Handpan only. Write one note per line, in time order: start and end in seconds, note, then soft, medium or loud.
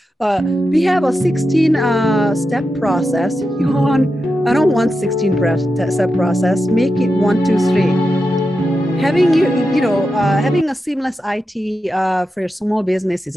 0.38 1.17 F#3 medium
0.38 0.94 C#4 medium
0.95 1.22 F#4 medium
1.20 1.99 C#3 medium
1.20 1.76 A3 medium
1.76 2.03 A4 medium
2.04 2.82 E3 medium
2.04 2.59 C#4 medium
2.60 2.87 D4 medium
2.86 3.64 B3 medium
2.86 3.41 C#4 medium
3.41 3.68 G#4 medium
3.68 4.46 D3 medium
3.68 4.23 A3 medium
4.24 4.51 F#4 medium
4.50 5.28 A3 medium
5.04 5.32 A4 medium
5.32 6.10 B2 medium
5.32 5.87 D4 medium
5.86 6.14 F#4 medium
6.14 6.92 F#3 medium
6.14 6.69 D4 medium
6.68 6.96 A4 medium
6.96 7.74 F#3 medium
6.96 7.50 C#4 medium
7.49 7.77 F#4 medium
7.77 8.55 C#3 medium
7.77 8.32 A3 medium
8.32 8.59 A4 medium
8.59 9.37 E3 medium
8.59 9.13 C#4 medium
9.14 9.41 D4 medium
9.41 10.18 B3 medium
9.41 9.95 C#4 medium
9.96 10.23 G#4 medium
10.21 10.61 D3 medium
10.21 10.61 A3 medium